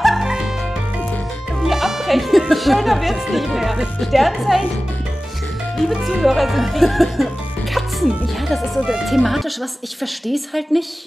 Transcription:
Already playing: F4
0.04 G1 F4, high bongo, long guiro
0.21 G4 C5
0.39 G1, high bongo, low bongo, short guiro, claves
0.57 F4, high bongo, short guiro
0.76 G1 D4 A#4, high bongo, long guiro
0.94 F4, claves
1.02 G1
1.12 high bongo, short guiro
1.20 A#1
1.30 C5, high bongo, short guiro
1.48 C2 G4, high bongo, long guiro, claves
1.65 D4 D5, high bongo
1.83 C2, high bongo, low bongo, short guiro
2.00 F#4, high bongo, short guiro
2.19 D2 D5, high bongo, long guiro, claves
2.23 C5
2.37 A4, high bongo
2.46 D2
2.55 high bongo, short guiro
2.65 A1
2.73 F4, high bongo, short guiro, claves
2.91 G1, high bongo, long guiro
3.08 A#1 G4 C5
3.27 A1, high bongo, low bongo, short guiro, claves
3.45 G1 F4 A#4, high bongo, short guiro
3.63 G1 D4, high bongo, long guiro
3.80 F4, claves
3.90 G1
3.99 high bongo, short guiro
4.08 A#1
4.16 C5, high bongo, short guiro
4.34 C2, high bongo, long guiro, claves
4.52 D4, high bongo
4.70 C2, high bongo, low bongo, short guiro
4.88 F#4, high bongo, short guiro
5.05 D2 D5, high bongo, long guiro, claves
5.23 A4, high bongo
5.33 D2
5.42 high bongo, short guiro
5.51 A1
5.59 F4, high bongo, short guiro, claves
5.77 G1, high bongo, long guiro
5.95 G4 C5
6.13 G1, high bongo, low bongo, short guiro, claves
6.31 F4 A#4, high bongo, short guiro
6.49 G1 D4, high bongo, long guiro
6.67 F4, claves
6.76 G1
6.85 high bongo, short guiro
6.94 A#1
7.03 C5, high bongo, short guiro
7.21 C2, high bongo, long guiro, claves
7.38 D4, high bongo
7.57 A1, high bongo, low bongo, short guiro
7.75 F#4, high bongo, short guiro
7.92 D2 D5, high bongo, long guiro, claves
8.10 A4, high bongo
8.20 D2
8.29 high bongo, short guiro
8.38 D2
8.46 F4, high bongo, short guiro, claves
8.64 G1, high bongo, long guiro
8.82 G4 F5
9.01 G1, high bongo, low bongo, short guiro, claves
9.18 F4 D5, high bongo, short guiro
9.36 G1 D4, high bongo, long guiro

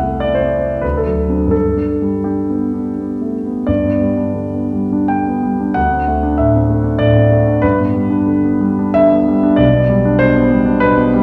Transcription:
Already playing: C2 E4 E5
0.03 A3
0.20 E4 D5
0.35 C5
0.42 C4
0.62 E4
0.81 D2 B4
0.97 A4
1.06 F#3
1.30 C4 D4
1.47 G2
1.51 A4
1.77 D4
2.02 G3
2.24 D4 G4
2.50 B3
2.74 D4
2.99 B3
3.21 A3
3.46 B3
3.67 G2 D5
3.85 B3
4.01 G3
4.17 D4
4.34 D3
4.54 B3
4.73 G3
4.93 D4
5.08 D3 G5
5.27 B3
5.43 G3
5.60 D4
5.74 D2 F#5
5.92 C4
6.08 A3
6.23 D4
6.38 A2 E5
6.55 C4
6.70 A3
6.84 D4
6.99 A2 D5
7.16 C4
7.31 A3
7.47 D4
7.62 G2 B4
7.78 B3
7.94 G3
8.10 D4
8.27 D3
8.44 B3
8.61 G3
8.79 D4
8.94 D3 E5
9.12 B3
9.28 G3
9.43 D4
9.56 B1 D5
9.73 B3
9.89 G3
10.05 D4
10.19 B2 C5
10.35 B3
10.51 G3
10.66 D4
10.80 B2 B4
10.96 B3
11.14 G3

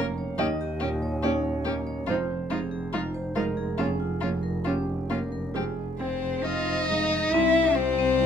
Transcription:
Already playing: F1 F2 F3 A#3 C#4 F5 G5
0.18 C#5
0.38 D#2 A#3 C#4 D#4 G4 D#5
0.61 G4
0.80 A#2 A#3 C#4 G4
1.02 C#5
1.23 A#3 C#4 D#4 G4 C#5
1.65 A#3 C#4 G4 C#5
1.87 C#5
2.07 F1 F2 G#3 D#4 F4 C5
2.50 C3 G#3 D#4 F4 G#4
2.71 G#4
2.93 G#3 D#4 F4
3.14 C5
3.35 G#3 D#4 F4 A#4 D#5
3.57 G#4
3.78 F2 A#3 C#4 F4 G#4
4.00 F4
4.21 F3 A#3 C#4 F4
4.43 A#4
4.64 A#3 C#4 F4 G4
5.10 A#3 C#4 F4 A#4
5.32 A#4
5.54 F2 G#3 C4 F4 G4 G#4
5.98 C3 C4 G#4 C5
6.22 G#4
6.42 C4 D#4 F4 D#5
6.67 C5
6.88 G#3 D#4 F5
7.12 G#4
7.32 C2 C4 E4 E5
7.56 E4
7.63 G4
7.75 C4 C5
7.92 C4
7.99 C4
8.21 E4 C5

